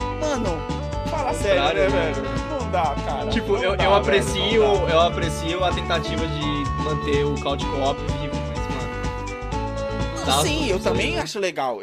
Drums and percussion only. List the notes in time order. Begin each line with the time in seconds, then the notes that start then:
0.22 shekere
0.37 shekere
0.44 kick, snare, muted conga, high conga, low agogo, shekere
0.69 snare, low agogo, shekere
0.83 shekere
0.92 kick, shekere
1.05 snare, low agogo, shekere
1.16 muted conga, high conga, shekere
1.31 shekere
1.40 kick, snare, high conga, low agogo, shekere
1.56 shekere
1.66 shekere
1.80 shekere
1.88 kick, snare, low agogo, shekere
2.01 snare, shekere
2.13 shekere
2.27 shekere
2.36 kick, snare, muted conga, high conga, low agogo, shekere
2.49 shekere
2.60 low agogo, shekere
2.74 shekere
2.84 kick, muted conga, low conga, shekere
2.97 snare, low agogo, shekere
3.08 muted conga, high conga, shekere
3.21 shekere
3.32 kick, snare, high conga, low agogo, shekere
3.46 shekere
3.57 shekere
3.79 kick, snare, low agogo, shekere
3.93 shekere
4.03 shekere
4.17 shekere
4.27 kick, snare, muted conga, high conga, low agogo, shekere
4.50 snare, low agogo, shekere
4.65 shekere
4.74 kick, shekere
4.88 snare, low agogo, shekere
4.99 muted conga, high conga, shekere
5.13 shekere
5.22 kick, snare, high conga, low agogo, shekere
5.37 shekere
5.48 shekere
5.62 shekere
5.70 kick, snare, muted conga, low agogo, shekere
5.84 shekere
5.94 shekere
6.07 snare, shekere
6.17 kick, snare, muted conga, high conga, low agogo, shekere
6.41 low agogo, shekere
6.55 shekere
6.65 kick, muted conga, low conga, shekere
6.78 snare, low agogo, shekere
6.89 muted conga, high conga, shekere
7.03 shekere
7.13 kick, snare, high conga, low agogo, shekere
7.25 shekere
7.37 shekere
7.49 shekere
7.60 kick, snare, low agogo, shekere
7.74 shekere
7.85 shekere
7.98 shekere
8.08 kick, snare, muted conga, high conga, low agogo, shekere
8.33 snare, low agogo, shekere
8.45 shekere
8.55 kick, shekere
8.69 snare, low agogo, shekere
8.80 muted conga, high conga, shekere
8.93 shekere
9.04 kick, snare, high conga, low agogo, shekere
9.18 shekere
9.27 shekere
9.41 shekere
9.52 kick, snare, low agogo, shekere
9.67 shekere
9.77 shekere
9.91 shekere
10.00 kick, snare, muted conga, high conga, low agogo, shekere
10.24 low agogo, shekere
10.37 shekere
10.47 kick, muted conga, low conga, shekere
10.60 snare, low agogo, shekere
10.72 muted conga, high conga, shekere
10.86 shekere
10.95 kick, snare, high conga, low agogo, shekere
11.10 shekere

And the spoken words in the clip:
Mano, fala sério, né, né, velho? velho? Não dá, cara. Tipo, Não eu, dá, eu velho, aprecio, dá. eu aprecio a tentativa de manter o Couch Co-op vivo, mas, mano. Mano, Sim, eu também né? acho legal.